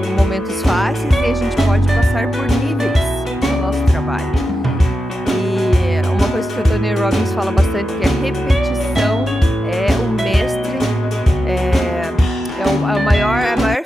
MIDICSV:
0, 0, Header, 1, 6, 480
1, 0, Start_track
1, 0, Tempo, 461538
1, 1153, Time_signature, 4, 2, 24, 8
1, 14302, End_track
2, 0, Start_track
2, 0, Title_t, "Electric slide guitar"
2, 0, Program_c, 0, 29
2, 0, Note_on_c, 0, 73, 73
2, 170, Note_off_c, 0, 73, 0
2, 1172, Note_on_c, 0, 74, 103
2, 1610, Note_off_c, 0, 74, 0
2, 1645, Note_on_c, 0, 76, 95
2, 1730, Note_off_c, 0, 76, 0
2, 1966, Note_on_c, 0, 74, 90
2, 2406, Note_off_c, 0, 74, 0
2, 2433, Note_on_c, 0, 71, 83
2, 2912, Note_on_c, 0, 74, 90
2, 2927, Note_off_c, 0, 71, 0
2, 3062, Note_off_c, 0, 74, 0
2, 3080, Note_on_c, 0, 76, 93
2, 3374, Note_off_c, 0, 76, 0
2, 3398, Note_on_c, 0, 71, 78
2, 3450, Note_off_c, 0, 71, 0
2, 3561, Note_on_c, 0, 74, 71
2, 4004, Note_off_c, 0, 74, 0
2, 8844, Note_on_c, 0, 74, 101
2, 9288, Note_off_c, 0, 74, 0
2, 9316, Note_on_c, 0, 76, 96
2, 9614, Note_off_c, 0, 76, 0
2, 9642, Note_on_c, 0, 73, 87
2, 10596, Note_on_c, 0, 76, 91
2, 10628, Note_off_c, 0, 73, 0
2, 10757, Note_off_c, 0, 76, 0
2, 10761, Note_on_c, 0, 75, 88
2, 12158, Note_off_c, 0, 75, 0
2, 13485, Note_on_c, 0, 74, 85
2, 13635, Note_off_c, 0, 74, 0
2, 13667, Note_on_c, 0, 76, 83
2, 13961, Note_off_c, 0, 76, 0
2, 13970, Note_on_c, 0, 71, 80
2, 14272, Note_off_c, 0, 71, 0
2, 14302, End_track
3, 0, Start_track
3, 0, Title_t, "Clean electric guitar"
3, 0, Program_c, 1, 27
3, 27, Note_on_c, 1, 45, 69
3, 28, Note_on_c, 1, 54, 73
3, 171, Note_off_c, 1, 45, 0
3, 175, Note_off_c, 1, 54, 0
3, 183, Note_on_c, 1, 45, 76
3, 190, Note_on_c, 1, 52, 83
3, 475, Note_off_c, 1, 45, 0
3, 479, Note_off_c, 1, 52, 0
3, 506, Note_on_c, 1, 45, 66
3, 513, Note_on_c, 1, 52, 76
3, 647, Note_off_c, 1, 45, 0
3, 658, Note_off_c, 1, 52, 0
3, 660, Note_on_c, 1, 45, 80
3, 665, Note_on_c, 1, 54, 81
3, 954, Note_off_c, 1, 45, 0
3, 956, Note_off_c, 1, 54, 0
3, 978, Note_on_c, 1, 45, 66
3, 981, Note_on_c, 1, 54, 77
3, 1130, Note_off_c, 1, 45, 0
3, 1131, Note_off_c, 1, 54, 0
3, 1132, Note_on_c, 1, 40, 81
3, 1137, Note_on_c, 1, 47, 81
3, 1430, Note_off_c, 1, 40, 0
3, 1432, Note_off_c, 1, 47, 0
3, 1467, Note_on_c, 1, 40, 76
3, 1469, Note_on_c, 1, 47, 80
3, 1614, Note_off_c, 1, 40, 0
3, 1616, Note_off_c, 1, 47, 0
3, 1626, Note_on_c, 1, 40, 77
3, 1633, Note_on_c, 1, 49, 87
3, 1917, Note_off_c, 1, 40, 0
3, 1920, Note_off_c, 1, 49, 0
3, 1938, Note_on_c, 1, 40, 73
3, 1946, Note_on_c, 1, 49, 66
3, 2087, Note_off_c, 1, 40, 0
3, 2094, Note_off_c, 1, 49, 0
3, 2100, Note_on_c, 1, 40, 74
3, 2104, Note_on_c, 1, 47, 74
3, 2394, Note_off_c, 1, 40, 0
3, 2396, Note_off_c, 1, 47, 0
3, 2420, Note_on_c, 1, 40, 70
3, 2423, Note_on_c, 1, 47, 82
3, 2571, Note_off_c, 1, 40, 0
3, 2572, Note_off_c, 1, 47, 0
3, 2583, Note_on_c, 1, 40, 72
3, 2589, Note_on_c, 1, 49, 84
3, 2875, Note_off_c, 1, 40, 0
3, 2878, Note_off_c, 1, 49, 0
3, 2902, Note_on_c, 1, 40, 69
3, 2903, Note_on_c, 1, 49, 71
3, 3039, Note_off_c, 1, 40, 0
3, 3052, Note_off_c, 1, 49, 0
3, 3052, Note_on_c, 1, 40, 78
3, 3062, Note_on_c, 1, 47, 72
3, 3350, Note_off_c, 1, 40, 0
3, 3355, Note_off_c, 1, 47, 0
3, 3384, Note_on_c, 1, 40, 70
3, 3387, Note_on_c, 1, 47, 75
3, 3533, Note_off_c, 1, 40, 0
3, 3535, Note_off_c, 1, 47, 0
3, 3546, Note_on_c, 1, 40, 84
3, 3558, Note_on_c, 1, 49, 84
3, 3837, Note_off_c, 1, 40, 0
3, 3843, Note_off_c, 1, 49, 0
3, 3868, Note_on_c, 1, 40, 73
3, 3876, Note_on_c, 1, 49, 83
3, 4015, Note_off_c, 1, 40, 0
3, 4019, Note_off_c, 1, 49, 0
3, 4034, Note_on_c, 1, 40, 69
3, 4043, Note_on_c, 1, 47, 78
3, 4321, Note_off_c, 1, 40, 0
3, 4326, Note_off_c, 1, 47, 0
3, 4340, Note_on_c, 1, 40, 66
3, 4350, Note_on_c, 1, 47, 81
3, 4491, Note_off_c, 1, 40, 0
3, 4496, Note_off_c, 1, 47, 0
3, 4504, Note_on_c, 1, 40, 77
3, 4515, Note_on_c, 1, 49, 80
3, 4796, Note_off_c, 1, 40, 0
3, 4801, Note_off_c, 1, 49, 0
3, 4827, Note_on_c, 1, 40, 71
3, 4831, Note_on_c, 1, 49, 75
3, 4975, Note_off_c, 1, 40, 0
3, 4977, Note_off_c, 1, 49, 0
3, 4981, Note_on_c, 1, 47, 72
3, 4988, Note_on_c, 1, 54, 92
3, 5275, Note_off_c, 1, 47, 0
3, 5278, Note_off_c, 1, 54, 0
3, 5303, Note_on_c, 1, 47, 74
3, 5307, Note_on_c, 1, 54, 88
3, 5453, Note_off_c, 1, 47, 0
3, 5455, Note_off_c, 1, 54, 0
3, 5466, Note_on_c, 1, 47, 77
3, 5470, Note_on_c, 1, 56, 83
3, 5757, Note_off_c, 1, 47, 0
3, 5760, Note_off_c, 1, 56, 0
3, 5778, Note_on_c, 1, 47, 70
3, 5788, Note_on_c, 1, 56, 73
3, 5931, Note_off_c, 1, 47, 0
3, 5936, Note_off_c, 1, 56, 0
3, 5953, Note_on_c, 1, 47, 76
3, 5956, Note_on_c, 1, 54, 79
3, 6241, Note_off_c, 1, 47, 0
3, 6243, Note_off_c, 1, 54, 0
3, 6269, Note_on_c, 1, 47, 73
3, 6270, Note_on_c, 1, 54, 76
3, 6417, Note_off_c, 1, 47, 0
3, 6417, Note_off_c, 1, 54, 0
3, 6432, Note_on_c, 1, 47, 76
3, 6436, Note_on_c, 1, 56, 85
3, 6721, Note_off_c, 1, 47, 0
3, 6723, Note_off_c, 1, 56, 0
3, 6754, Note_on_c, 1, 47, 70
3, 6760, Note_on_c, 1, 56, 77
3, 6900, Note_off_c, 1, 47, 0
3, 6902, Note_off_c, 1, 56, 0
3, 6913, Note_on_c, 1, 45, 75
3, 6916, Note_on_c, 1, 52, 80
3, 7202, Note_off_c, 1, 45, 0
3, 7203, Note_off_c, 1, 52, 0
3, 7244, Note_on_c, 1, 45, 68
3, 7247, Note_on_c, 1, 52, 79
3, 7385, Note_off_c, 1, 45, 0
3, 7386, Note_off_c, 1, 52, 0
3, 7401, Note_on_c, 1, 45, 83
3, 7406, Note_on_c, 1, 54, 88
3, 7686, Note_off_c, 1, 45, 0
3, 7689, Note_off_c, 1, 54, 0
3, 7721, Note_on_c, 1, 45, 68
3, 7725, Note_on_c, 1, 54, 74
3, 7863, Note_off_c, 1, 45, 0
3, 7865, Note_off_c, 1, 54, 0
3, 7886, Note_on_c, 1, 45, 75
3, 7896, Note_on_c, 1, 52, 91
3, 8169, Note_off_c, 1, 45, 0
3, 8174, Note_off_c, 1, 52, 0
3, 8201, Note_on_c, 1, 45, 72
3, 8203, Note_on_c, 1, 52, 73
3, 8344, Note_off_c, 1, 45, 0
3, 8345, Note_off_c, 1, 52, 0
3, 8358, Note_on_c, 1, 45, 78
3, 8362, Note_on_c, 1, 54, 78
3, 8646, Note_off_c, 1, 45, 0
3, 8647, Note_off_c, 1, 54, 0
3, 8670, Note_on_c, 1, 45, 61
3, 8679, Note_on_c, 1, 54, 84
3, 8819, Note_off_c, 1, 45, 0
3, 8823, Note_off_c, 1, 54, 0
3, 8835, Note_on_c, 1, 40, 82
3, 8839, Note_on_c, 1, 47, 87
3, 9124, Note_off_c, 1, 40, 0
3, 9126, Note_off_c, 1, 47, 0
3, 9143, Note_on_c, 1, 40, 76
3, 9152, Note_on_c, 1, 47, 86
3, 9295, Note_off_c, 1, 40, 0
3, 9300, Note_off_c, 1, 47, 0
3, 9315, Note_on_c, 1, 40, 88
3, 9322, Note_on_c, 1, 49, 84
3, 9604, Note_off_c, 1, 40, 0
3, 9608, Note_off_c, 1, 49, 0
3, 9631, Note_on_c, 1, 40, 75
3, 9636, Note_on_c, 1, 49, 80
3, 9779, Note_off_c, 1, 40, 0
3, 9782, Note_off_c, 1, 49, 0
3, 9790, Note_on_c, 1, 45, 78
3, 9799, Note_on_c, 1, 52, 86
3, 10082, Note_off_c, 1, 45, 0
3, 10086, Note_off_c, 1, 52, 0
3, 10113, Note_on_c, 1, 52, 83
3, 10115, Note_on_c, 1, 45, 78
3, 10258, Note_off_c, 1, 45, 0
3, 10260, Note_off_c, 1, 52, 0
3, 10271, Note_on_c, 1, 45, 74
3, 10275, Note_on_c, 1, 54, 81
3, 10562, Note_off_c, 1, 45, 0
3, 10564, Note_off_c, 1, 54, 0
3, 10585, Note_on_c, 1, 45, 69
3, 10589, Note_on_c, 1, 54, 68
3, 10736, Note_off_c, 1, 45, 0
3, 10738, Note_off_c, 1, 54, 0
3, 10750, Note_on_c, 1, 47, 72
3, 10750, Note_on_c, 1, 54, 90
3, 11041, Note_off_c, 1, 47, 0
3, 11042, Note_off_c, 1, 54, 0
3, 11066, Note_on_c, 1, 47, 78
3, 11073, Note_on_c, 1, 54, 84
3, 11217, Note_off_c, 1, 47, 0
3, 11220, Note_off_c, 1, 54, 0
3, 11230, Note_on_c, 1, 47, 77
3, 11233, Note_on_c, 1, 56, 88
3, 11522, Note_off_c, 1, 47, 0
3, 11523, Note_off_c, 1, 56, 0
3, 11553, Note_on_c, 1, 47, 69
3, 11561, Note_on_c, 1, 56, 75
3, 11700, Note_off_c, 1, 47, 0
3, 11704, Note_off_c, 1, 56, 0
3, 11718, Note_on_c, 1, 47, 78
3, 11721, Note_on_c, 1, 54, 82
3, 12005, Note_off_c, 1, 47, 0
3, 12007, Note_off_c, 1, 54, 0
3, 12032, Note_on_c, 1, 47, 61
3, 12037, Note_on_c, 1, 54, 77
3, 12179, Note_off_c, 1, 47, 0
3, 12182, Note_off_c, 1, 54, 0
3, 12191, Note_on_c, 1, 47, 71
3, 12195, Note_on_c, 1, 56, 90
3, 12482, Note_off_c, 1, 47, 0
3, 12483, Note_off_c, 1, 56, 0
3, 12509, Note_on_c, 1, 47, 65
3, 12512, Note_on_c, 1, 56, 67
3, 12658, Note_off_c, 1, 47, 0
3, 12659, Note_off_c, 1, 56, 0
3, 12665, Note_on_c, 1, 40, 82
3, 12672, Note_on_c, 1, 47, 92
3, 12958, Note_off_c, 1, 40, 0
3, 12962, Note_off_c, 1, 47, 0
3, 12991, Note_on_c, 1, 40, 75
3, 12993, Note_on_c, 1, 47, 86
3, 13138, Note_off_c, 1, 40, 0
3, 13139, Note_off_c, 1, 47, 0
3, 13152, Note_on_c, 1, 40, 76
3, 13154, Note_on_c, 1, 49, 93
3, 13441, Note_off_c, 1, 40, 0
3, 13442, Note_off_c, 1, 49, 0
3, 13463, Note_on_c, 1, 40, 74
3, 13469, Note_on_c, 1, 49, 79
3, 13610, Note_off_c, 1, 40, 0
3, 13617, Note_off_c, 1, 49, 0
3, 13622, Note_on_c, 1, 40, 82
3, 13627, Note_on_c, 1, 47, 91
3, 13915, Note_off_c, 1, 40, 0
3, 13918, Note_off_c, 1, 47, 0
3, 13943, Note_on_c, 1, 40, 75
3, 13950, Note_on_c, 1, 47, 81
3, 14093, Note_off_c, 1, 40, 0
3, 14096, Note_off_c, 1, 47, 0
3, 14109, Note_on_c, 1, 40, 83
3, 14115, Note_on_c, 1, 49, 98
3, 14302, Note_off_c, 1, 40, 0
3, 14302, Note_off_c, 1, 49, 0
3, 14302, End_track
4, 0, Start_track
4, 0, Title_t, "Upright bass"
4, 0, Program_c, 2, 32
4, 0, Note_on_c, 2, 43, 84
4, 176, Note_off_c, 2, 43, 0
4, 191, Note_on_c, 2, 40, 77
4, 658, Note_off_c, 2, 40, 0
4, 668, Note_on_c, 2, 33, 81
4, 1136, Note_off_c, 2, 33, 0
4, 1150, Note_on_c, 2, 28, 78
4, 1617, Note_off_c, 2, 28, 0
4, 1634, Note_on_c, 2, 30, 88
4, 2099, Note_off_c, 2, 30, 0
4, 2107, Note_on_c, 2, 32, 82
4, 2576, Note_off_c, 2, 32, 0
4, 2586, Note_on_c, 2, 33, 84
4, 3055, Note_off_c, 2, 33, 0
4, 3073, Note_on_c, 2, 35, 78
4, 3539, Note_off_c, 2, 35, 0
4, 3549, Note_on_c, 2, 37, 90
4, 4017, Note_off_c, 2, 37, 0
4, 4031, Note_on_c, 2, 38, 82
4, 4498, Note_off_c, 2, 38, 0
4, 4511, Note_on_c, 2, 40, 81
4, 4978, Note_off_c, 2, 40, 0
4, 4994, Note_on_c, 2, 47, 77
4, 5460, Note_off_c, 2, 47, 0
4, 5473, Note_on_c, 2, 45, 80
4, 5940, Note_off_c, 2, 45, 0
4, 5960, Note_on_c, 2, 42, 84
4, 6423, Note_off_c, 2, 42, 0
4, 6440, Note_on_c, 2, 44, 80
4, 6904, Note_off_c, 2, 44, 0
4, 6919, Note_on_c, 2, 45, 79
4, 7384, Note_off_c, 2, 45, 0
4, 7401, Note_on_c, 2, 42, 83
4, 7865, Note_off_c, 2, 42, 0
4, 7882, Note_on_c, 2, 40, 82
4, 8345, Note_off_c, 2, 40, 0
4, 8361, Note_on_c, 2, 37, 85
4, 8825, Note_off_c, 2, 37, 0
4, 8840, Note_on_c, 2, 35, 82
4, 9305, Note_off_c, 2, 35, 0
4, 9311, Note_on_c, 2, 32, 92
4, 9780, Note_off_c, 2, 32, 0
4, 9796, Note_on_c, 2, 33, 84
4, 10263, Note_off_c, 2, 33, 0
4, 10277, Note_on_c, 2, 34, 82
4, 10744, Note_off_c, 2, 34, 0
4, 10751, Note_on_c, 2, 35, 81
4, 11220, Note_off_c, 2, 35, 0
4, 11232, Note_on_c, 2, 33, 86
4, 11701, Note_off_c, 2, 33, 0
4, 11715, Note_on_c, 2, 37, 84
4, 12182, Note_off_c, 2, 37, 0
4, 12194, Note_on_c, 2, 39, 85
4, 12661, Note_off_c, 2, 39, 0
4, 12676, Note_on_c, 2, 40, 87
4, 12973, Note_off_c, 2, 40, 0
4, 13152, Note_on_c, 2, 38, 86
4, 13619, Note_off_c, 2, 38, 0
4, 13629, Note_on_c, 2, 37, 87
4, 13928, Note_off_c, 2, 37, 0
4, 14111, Note_on_c, 2, 35, 85
4, 14302, Note_off_c, 2, 35, 0
4, 14302, End_track
5, 0, Start_track
5, 0, Title_t, "Muted upright bass strokes"
5, 12985, Note_on_c, 9, 29, 43
5, 13089, Note_off_c, 9, 29, 0
5, 13953, Note_on_c, 9, 29, 42
5, 14057, Note_off_c, 9, 29, 0
5, 14302, End_track
6, 0, Start_track
6, 0, Title_t, "Drums"
6, 34, Note_on_c, 9, 42, 57
6, 51, Note_on_c, 9, 38, 30
6, 138, Note_off_c, 9, 42, 0
6, 155, Note_off_c, 9, 38, 0
6, 189, Note_on_c, 9, 42, 75
6, 193, Note_on_c, 9, 36, 101
6, 206, Note_on_c, 9, 38, 31
6, 293, Note_off_c, 9, 42, 0
6, 297, Note_off_c, 9, 36, 0
6, 310, Note_off_c, 9, 38, 0
6, 515, Note_on_c, 9, 42, 56
6, 619, Note_off_c, 9, 42, 0
6, 669, Note_on_c, 9, 42, 74
6, 671, Note_on_c, 9, 36, 78
6, 685, Note_on_c, 9, 38, 101
6, 773, Note_off_c, 9, 42, 0
6, 775, Note_off_c, 9, 36, 0
6, 789, Note_off_c, 9, 38, 0
6, 992, Note_on_c, 9, 42, 56
6, 1096, Note_off_c, 9, 42, 0
6, 1150, Note_on_c, 9, 36, 107
6, 1150, Note_on_c, 9, 42, 75
6, 1167, Note_on_c, 9, 38, 30
6, 1254, Note_off_c, 9, 36, 0
6, 1254, Note_off_c, 9, 42, 0
6, 1271, Note_off_c, 9, 38, 0
6, 1477, Note_on_c, 9, 42, 54
6, 1494, Note_on_c, 9, 38, 33
6, 1581, Note_off_c, 9, 42, 0
6, 1598, Note_off_c, 9, 38, 0
6, 1631, Note_on_c, 9, 42, 75
6, 1648, Note_on_c, 9, 38, 101
6, 1735, Note_off_c, 9, 42, 0
6, 1752, Note_off_c, 9, 38, 0
6, 1951, Note_on_c, 9, 42, 60
6, 1967, Note_on_c, 9, 38, 30
6, 2055, Note_off_c, 9, 42, 0
6, 2071, Note_off_c, 9, 38, 0
6, 2105, Note_on_c, 9, 42, 83
6, 2108, Note_on_c, 9, 36, 101
6, 2209, Note_off_c, 9, 42, 0
6, 2212, Note_off_c, 9, 36, 0
6, 2422, Note_on_c, 9, 42, 63
6, 2526, Note_off_c, 9, 42, 0
6, 2588, Note_on_c, 9, 36, 74
6, 2588, Note_on_c, 9, 42, 78
6, 2604, Note_on_c, 9, 38, 99
6, 2692, Note_off_c, 9, 36, 0
6, 2692, Note_off_c, 9, 42, 0
6, 2708, Note_off_c, 9, 38, 0
6, 2911, Note_on_c, 9, 42, 61
6, 3015, Note_off_c, 9, 42, 0
6, 3069, Note_on_c, 9, 36, 100
6, 3070, Note_on_c, 9, 42, 86
6, 3086, Note_on_c, 9, 38, 32
6, 3173, Note_off_c, 9, 36, 0
6, 3174, Note_off_c, 9, 42, 0
6, 3190, Note_off_c, 9, 38, 0
6, 3395, Note_on_c, 9, 42, 64
6, 3499, Note_off_c, 9, 42, 0
6, 3552, Note_on_c, 9, 42, 74
6, 3568, Note_on_c, 9, 38, 104
6, 3656, Note_off_c, 9, 42, 0
6, 3672, Note_off_c, 9, 38, 0
6, 3872, Note_on_c, 9, 42, 57
6, 3889, Note_on_c, 9, 38, 31
6, 3976, Note_off_c, 9, 42, 0
6, 3993, Note_off_c, 9, 38, 0
6, 4030, Note_on_c, 9, 36, 106
6, 4031, Note_on_c, 9, 42, 80
6, 4048, Note_on_c, 9, 38, 31
6, 4134, Note_off_c, 9, 36, 0
6, 4135, Note_off_c, 9, 42, 0
6, 4152, Note_off_c, 9, 38, 0
6, 4352, Note_on_c, 9, 42, 58
6, 4456, Note_off_c, 9, 42, 0
6, 4510, Note_on_c, 9, 36, 76
6, 4530, Note_on_c, 9, 38, 62
6, 4614, Note_off_c, 9, 36, 0
6, 4634, Note_off_c, 9, 38, 0
6, 4673, Note_on_c, 9, 47, 57
6, 4777, Note_off_c, 9, 47, 0
6, 4831, Note_on_c, 9, 43, 92
6, 4935, Note_off_c, 9, 43, 0
6, 4993, Note_on_c, 9, 36, 105
6, 4997, Note_on_c, 9, 42, 76
6, 5014, Note_on_c, 9, 38, 32
6, 5097, Note_off_c, 9, 36, 0
6, 5101, Note_off_c, 9, 42, 0
6, 5118, Note_off_c, 9, 38, 0
6, 5317, Note_on_c, 9, 42, 59
6, 5421, Note_off_c, 9, 42, 0
6, 5474, Note_on_c, 9, 42, 70
6, 5491, Note_on_c, 9, 38, 99
6, 5578, Note_off_c, 9, 42, 0
6, 5595, Note_off_c, 9, 38, 0
6, 5805, Note_on_c, 9, 42, 56
6, 5822, Note_on_c, 9, 38, 29
6, 5909, Note_off_c, 9, 42, 0
6, 5926, Note_off_c, 9, 38, 0
6, 5957, Note_on_c, 9, 36, 104
6, 5957, Note_on_c, 9, 42, 79
6, 5974, Note_on_c, 9, 38, 32
6, 6061, Note_off_c, 9, 36, 0
6, 6061, Note_off_c, 9, 42, 0
6, 6078, Note_off_c, 9, 38, 0
6, 6277, Note_on_c, 9, 42, 62
6, 6381, Note_off_c, 9, 42, 0
6, 6437, Note_on_c, 9, 36, 81
6, 6439, Note_on_c, 9, 42, 81
6, 6456, Note_on_c, 9, 38, 113
6, 6541, Note_off_c, 9, 36, 0
6, 6543, Note_off_c, 9, 42, 0
6, 6560, Note_off_c, 9, 38, 0
6, 6753, Note_on_c, 9, 42, 60
6, 6857, Note_off_c, 9, 42, 0
6, 6917, Note_on_c, 9, 42, 84
6, 6919, Note_on_c, 9, 36, 108
6, 6934, Note_on_c, 9, 38, 31
6, 7021, Note_off_c, 9, 42, 0
6, 7023, Note_off_c, 9, 36, 0
6, 7038, Note_off_c, 9, 38, 0
6, 7240, Note_on_c, 9, 42, 66
6, 7344, Note_off_c, 9, 42, 0
6, 7393, Note_on_c, 9, 42, 86
6, 7410, Note_on_c, 9, 38, 100
6, 7497, Note_off_c, 9, 42, 0
6, 7514, Note_off_c, 9, 38, 0
6, 7717, Note_on_c, 9, 42, 60
6, 7821, Note_off_c, 9, 42, 0
6, 7879, Note_on_c, 9, 42, 88
6, 7880, Note_on_c, 9, 36, 110
6, 7896, Note_on_c, 9, 38, 30
6, 7983, Note_off_c, 9, 42, 0
6, 7984, Note_off_c, 9, 36, 0
6, 8000, Note_off_c, 9, 38, 0
6, 8200, Note_on_c, 9, 42, 56
6, 8304, Note_off_c, 9, 42, 0
6, 8358, Note_on_c, 9, 36, 78
6, 8361, Note_on_c, 9, 42, 83
6, 8377, Note_on_c, 9, 38, 115
6, 8462, Note_off_c, 9, 36, 0
6, 8465, Note_off_c, 9, 42, 0
6, 8481, Note_off_c, 9, 38, 0
6, 8679, Note_on_c, 9, 42, 55
6, 8783, Note_off_c, 9, 42, 0
6, 8839, Note_on_c, 9, 36, 110
6, 8839, Note_on_c, 9, 42, 81
6, 8943, Note_off_c, 9, 36, 0
6, 8943, Note_off_c, 9, 42, 0
6, 9158, Note_on_c, 9, 42, 55
6, 9175, Note_on_c, 9, 38, 32
6, 9262, Note_off_c, 9, 42, 0
6, 9279, Note_off_c, 9, 38, 0
6, 9309, Note_on_c, 9, 42, 72
6, 9326, Note_on_c, 9, 38, 98
6, 9413, Note_off_c, 9, 42, 0
6, 9430, Note_off_c, 9, 38, 0
6, 9634, Note_on_c, 9, 42, 50
6, 9738, Note_off_c, 9, 42, 0
6, 9793, Note_on_c, 9, 42, 77
6, 9795, Note_on_c, 9, 36, 104
6, 9897, Note_off_c, 9, 42, 0
6, 9899, Note_off_c, 9, 36, 0
6, 10114, Note_on_c, 9, 42, 56
6, 10218, Note_off_c, 9, 42, 0
6, 10276, Note_on_c, 9, 36, 81
6, 10276, Note_on_c, 9, 42, 82
6, 10292, Note_on_c, 9, 38, 113
6, 10380, Note_off_c, 9, 36, 0
6, 10380, Note_off_c, 9, 42, 0
6, 10396, Note_off_c, 9, 38, 0
6, 10591, Note_on_c, 9, 42, 61
6, 10695, Note_off_c, 9, 42, 0
6, 10748, Note_on_c, 9, 42, 79
6, 10753, Note_on_c, 9, 36, 102
6, 10765, Note_on_c, 9, 38, 30
6, 10852, Note_off_c, 9, 42, 0
6, 10857, Note_off_c, 9, 36, 0
6, 10869, Note_off_c, 9, 38, 0
6, 11072, Note_on_c, 9, 42, 64
6, 11176, Note_off_c, 9, 42, 0
6, 11234, Note_on_c, 9, 42, 86
6, 11250, Note_on_c, 9, 38, 97
6, 11338, Note_off_c, 9, 42, 0
6, 11354, Note_off_c, 9, 38, 0
6, 11554, Note_on_c, 9, 42, 59
6, 11570, Note_on_c, 9, 38, 28
6, 11658, Note_off_c, 9, 42, 0
6, 11674, Note_off_c, 9, 38, 0
6, 11712, Note_on_c, 9, 42, 84
6, 11714, Note_on_c, 9, 36, 106
6, 11729, Note_on_c, 9, 38, 32
6, 11816, Note_off_c, 9, 42, 0
6, 11818, Note_off_c, 9, 36, 0
6, 11833, Note_off_c, 9, 38, 0
6, 12032, Note_on_c, 9, 42, 67
6, 12136, Note_off_c, 9, 42, 0
6, 12195, Note_on_c, 9, 36, 73
6, 12198, Note_on_c, 9, 42, 83
6, 12214, Note_on_c, 9, 38, 100
6, 12299, Note_off_c, 9, 36, 0
6, 12302, Note_off_c, 9, 42, 0
6, 12318, Note_off_c, 9, 38, 0
6, 12515, Note_on_c, 9, 42, 60
6, 12619, Note_off_c, 9, 42, 0
6, 12673, Note_on_c, 9, 36, 110
6, 12674, Note_on_c, 9, 49, 100
6, 12777, Note_off_c, 9, 36, 0
6, 12778, Note_off_c, 9, 49, 0
6, 12990, Note_on_c, 9, 51, 61
6, 13006, Note_on_c, 9, 38, 33
6, 13094, Note_off_c, 9, 51, 0
6, 13110, Note_off_c, 9, 38, 0
6, 13148, Note_on_c, 9, 51, 78
6, 13165, Note_on_c, 9, 38, 109
6, 13252, Note_off_c, 9, 51, 0
6, 13269, Note_off_c, 9, 38, 0
6, 13465, Note_on_c, 9, 51, 58
6, 13569, Note_off_c, 9, 51, 0
6, 13625, Note_on_c, 9, 51, 83
6, 13628, Note_on_c, 9, 36, 108
6, 13641, Note_on_c, 9, 38, 31
6, 13729, Note_off_c, 9, 51, 0
6, 13732, Note_off_c, 9, 36, 0
6, 13745, Note_off_c, 9, 38, 0
6, 13947, Note_on_c, 9, 51, 62
6, 14051, Note_off_c, 9, 51, 0
6, 14108, Note_on_c, 9, 51, 82
6, 14125, Note_on_c, 9, 38, 114
6, 14212, Note_off_c, 9, 51, 0
6, 14229, Note_off_c, 9, 38, 0
6, 14302, End_track
0, 0, End_of_file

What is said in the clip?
momentos fáceis e a gente pode passar por níveis no nosso trabalho. E uma coisa que o Tony Robbins fala bastante que é repetição é o mestre, é, é, o, é o maior, é a maior